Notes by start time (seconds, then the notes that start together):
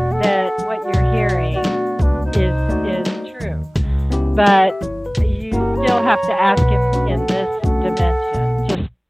Already playing: E1 F#4 D5
0.10 A4 F#5, high conga, shaker
0.23 snare, closed hi-hat, shaker
0.46 shaker
0.58 low conga, shaker
0.81 F#4 D5, shaker
0.92 B1, kick, closed hi-hat, shaker
1.16 shaker
1.28 closed hi-hat, shaker
1.51 D5, high conga, shaker
1.56 F#4
1.63 A3 B3 D4 F#4, snare, closed hi-hat, shaker
1.86 shaker
1.99 C#2, kick, low conga, shaker
2.00 D4 B4, shaker
2.22 C5, shaker
2.26 D#4
2.33 C2, kick, closed hi-hat, shaker
2.58 shaker
2.68 D2 A3 D#4 F#4 D5, high conga, shaker
2.93 high conga, shaker
3.04 snare, closed hi-hat, shaker
3.28 shaker
3.40 D#2, low conga, shaker
3.63 shaker
3.75 C#2, kick, closed hi-hat, shaker
3.99 shaker
4.10 B3 C#4 E4 G4, closed hi-hat, shaker
4.34 high conga, shaker
4.46 A4 F#5, snare, closed hi-hat, shaker
4.69 G4 E5, shaker
4.81 G1 C#5, low conga, shaker
4.82 E4, shaker
5.04 B4, shaker
5.15 F#1, kick, closed hi-hat, shaker
5.40 muted upright bass stroke, shaker
5.51 G1 A#3 C#4 E4 F#4 A#4 F#5, high conga, shaker
5.60 G4
5.75 C#5 A#5, high conga, shaker
5.87 snare, closed hi-hat, shaker
6.10 shaker
6.23 low conga, shaker
6.46 B4 F#5, shaker
6.57 B1, kick, closed hi-hat, shaker
6.82 shaker
6.92 A3 C#4 D4 F#4, closed hi-hat, shaker
7.07 G#4 E5
7.17 A4 F#5, high conga, shaker
7.28 snare, closed hi-hat, shaker
7.52 shaker
7.59 G#4 E5
7.63 D2 A3 C#4 D4 F#4 A4 F#5, kick, low conga, shaker
7.88 shaker
7.97 kick, closed hi-hat, shaker
8.24 shaker
8.33 B1, high conga, shaker
8.36 shaker
8.58 high conga, shaker
8.68 A3 C#4 D4 F#4, snare, closed hi-hat, shaker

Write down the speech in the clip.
that what you're hearing is is true, but you still have to ask him in this dimension just